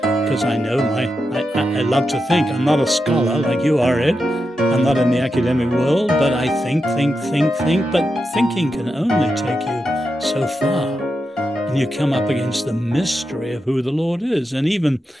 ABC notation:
X:1
M:2/4
L:1/16
Q:1/4=79
K:Cphr
V:1 name="Upright piano"
[d_f]2 [=d=f]2 [_d_f]3 [_c=d]- | [_c=d]2 [df] [_fg] [=fa]2 [B_d] [=ce]- | [K:Bbm] [ce]2 [Bd]4 [GB]2 | [Bd]2 [ce]4 [Bd]2 |
[Be]2 [e=g]2 [df]3 [ce]- | [ce]2 [e=g] [fa] [gb]2 z2 | [eg] [df] [eg] [fa] [eg] [df] [ce] [df] | [ce]2 [Bd]2 [df] [ce]2 [Bd] |
[ce]8 |]
V:2 name="Upright piano"
A,,2 [A,_C=D]2 A,,2 [A,CD]2 | A,,2 [A,_C=D]2 A,,2 [A,CD]2 | [K:Bbm] B,,2 [F,B,D]2 F,,2 [F,B,D]2 | B,,2 [F,B,D]2 F,,2 [F,B,D]2 |
E,,2 [=G,B,D]2 B,,2 [G,B,D]2 | E,,2 [=G,B,D]2 B,,2 [G,B,D]2 | A,,2 [A,CE]2 E,,2 [A,CE]2 | D,2 [A,DF]2 A,,2 [A,DF]2 |
A,,2 [A,CE]2 E,,2 [A,CE]2 |]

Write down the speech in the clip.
because I know my, I, I love to think. I'm not a scholar like you are, Ed. I'm not in the academic world, but I think, think, think, think. But thinking can only take you so far. And you come up against the mystery of who the Lord is, and even